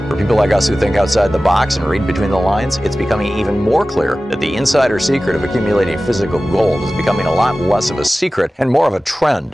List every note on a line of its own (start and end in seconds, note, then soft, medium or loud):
0.00 1.57 C#2 medium
0.00 4.65 C#2 medium
0.00 1.56 C#3 medium
0.00 4.65 C#3 medium
0.00 1.42 E3 medium
0.00 0.17 A3 soft
0.00 0.25 A3 medium
0.00 1.42 A3 medium
0.00 0.26 E4 medium
0.00 0.37 E4 soft
0.00 0.26 A4 medium
0.00 0.57 A4 medium
0.00 0.78 A4 medium
0.00 1.18 D5 medium
0.00 0.97 E5 medium
0.00 1.17 F#5 medium
0.00 1.18 F#5 medium
0.00 1.60 B5 medium
0.19 1.60 A3 medium
0.25 0.49 A3 medium
0.25 0.49 E4 soft
0.25 0.49 A4 medium
0.39 1.37 E4 medium
0.52 0.75 A3 medium
0.52 0.76 E4 soft
0.52 0.76 A4 medium
0.58 1.17 A4 medium
0.78 1.02 A3 soft
0.78 1.02 E4 soft
0.78 1.02 A4 medium
0.78 1.17 B4 medium
0.78 1.60 A5 medium
0.98 1.60 E5 medium
1.05 1.29 A3 soft
1.05 1.28 E4 soft
1.05 1.29 A4 medium
1.16 1.60 A4 medium
1.16 1.57 A4 medium
1.16 1.56 C#5 medium
1.16 1.59 E5 medium
1.16 1.57 E5 medium
1.32 1.55 A3 soft
1.32 1.55 E4 medium
1.32 1.55 A4 soft
1.38 1.60 E4 medium
1.57 1.82 C#2 medium
1.57 4.73 C#3 medium
1.57 2.36 F#4 medium
1.57 4.66 F#4 medium
1.57 4.66 G#4 medium
1.57 1.76 C#5 medium
1.57 1.77 F#5 medium
1.75 3.32 C#4 medium
1.75 1.96 B4 medium
1.75 1.98 D5 medium
1.75 1.97 D5 medium
1.83 2.06 G#3 soft
1.83 2.07 C#4 soft
1.83 2.07 F#4 medium
1.96 3.51 F#4 medium
1.96 2.16 C#5 medium
1.96 2.18 E5 medium
1.96 2.16 E5 medium
2.09 2.33 G#3 soft
2.09 2.33 C#4 soft
2.09 2.33 F#4 soft
2.17 2.36 B4 medium
2.17 2.74 C#5 medium
2.17 2.36 D5 medium
2.34 2.59 G#3 medium
2.34 2.59 C#4 medium
2.34 2.59 F#4 medium
2.34 2.74 G#4 medium
2.34 4.31 G#4 medium
2.34 4.30 C#5 medium
2.34 4.31 C#5 loud
2.34 3.91 G#5 medium
2.55 4.11 F#5 medium
2.61 2.85 G#3 soft
2.61 2.85 C#4 soft
2.61 2.85 F#4 soft
2.74 3.13 A3 medium
2.74 3.71 C#5 medium
2.87 3.10 G#3 medium
2.87 3.11 C#4 soft
2.87 3.11 F#4 medium
2.94 4.48 G#4 medium
3.12 3.38 G#2 medium
3.12 4.72 G#3 medium
3.12 3.53 G#4 medium
3.33 5.07 C#4 medium
3.38 3.63 G#3 medium
3.38 3.63 C#4 soft
3.38 3.63 F#4 medium
3.52 6.07 F#4 medium
3.52 3.92 F#4 medium
3.66 3.89 G#3 soft
3.66 3.90 C#4 medium
3.66 3.90 F#4 medium
3.73 4.30 C#5 medium
3.92 4.16 G#3 medium
3.92 4.16 C#4 soft
3.92 4.17 F#4 medium
3.92 4.68 G#4 medium
3.92 4.72 G#5 medium
4.12 5.46 F#5 medium
4.19 4.41 G#3 soft
4.19 4.41 C#4 soft
4.19 4.42 F#4 medium
4.31 5.66 C#5 medium
4.45 4.67 G#3 soft
4.45 4.68 C#4 soft
4.45 4.68 F#4 medium
4.50 4.72 G#4 medium
4.67 7.82 F#1 medium
4.67 7.88 F#2 medium
4.67 7.81 F#2 medium
4.67 4.94 F#2 medium
4.67 8.08 A3 medium
4.67 8.08 F#4 medium
4.67 5.08 A4 medium
4.67 6.24 C#5 loud
4.67 6.23 F#5 medium
4.67 6.30 F#5 medium
4.89 6.48 A3 medium
4.95 5.18 A3 soft
4.95 5.18 C#4 soft
4.95 5.18 F#4 soft
5.08 6.67 C#4 medium
5.08 6.29 B4 medium
5.22 5.45 A3 soft
5.22 5.45 C#4 medium
5.22 5.46 F#4 medium
5.27 5.87 A4 medium
5.47 5.71 A3 medium
5.47 5.71 C#4 medium
5.47 5.71 F#4 medium
5.47 7.06 F#5 medium
5.67 7.26 C#5 medium
5.74 5.99 A3 medium
5.74 5.99 C#4 soft
5.74 5.99 F#4 medium
5.88 6.88 A4 medium
6.01 6.25 A3 soft
6.01 6.26 C#4 soft
6.01 6.26 F#4 medium
6.08 7.65 F#4 medium
6.28 6.54 C#2 medium
6.28 7.88 C#3 medium
6.28 7.85 A4 medium
6.28 7.87 A5 medium
6.28 7.85 C#6 loud
6.49 8.08 A3 soft
6.55 6.79 A3 soft
6.55 6.79 C#4 soft
6.55 6.79 F#4 soft
6.69 7.89 C#4 medium
6.81 7.05 A3 soft
6.81 7.05 C#4 soft
6.81 7.05 F#4 soft
6.89 7.46 A4 soft
7.07 7.30 A3 medium
7.07 7.31 C#4 soft
7.07 7.31 F#4 medium
7.07 8.08 F#5 medium
7.27 7.88 C#5 medium
7.34 7.57 A3 soft
7.34 7.57 C#4 soft
7.34 7.58 F#4 soft
7.47 8.08 A4 medium
7.60 7.83 A3 soft
7.60 7.83 C#4 soft
7.60 7.83 F#4 soft
7.66 8.08 F#4 medium
7.85 8.08 D2 medium
7.85 8.08 D3 medium
7.85 8.08 F#4 medium
7.85 8.08 G#5 medium
7.85 8.08 B5 medium
8.04 8.08 D4 soft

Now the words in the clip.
For people like us who think outside the box and read between the lines, it's becoming even more clear that the insider secret of accumulating physical gold is becoming a lot less of a secret and more of a trend.